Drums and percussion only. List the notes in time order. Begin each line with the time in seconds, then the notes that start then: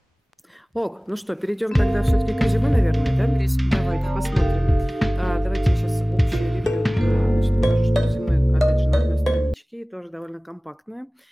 1.75 kick, ride
2.08 kick
2.28 ride
2.41 snare, hi-hat pedal, ride
2.62 snare
2.73 kick
2.94 ride
3.06 ride
3.59 ride
3.71 snare, hi-hat pedal, ride
4.25 ride
4.36 kick, ride
4.69 kick
4.89 ride
5.01 snare, hi-hat pedal, ride
5.23 snare
5.55 ride
5.66 kick, ride
6.19 kick, ride
6.32 hi-hat pedal, ride
6.85 snare, ride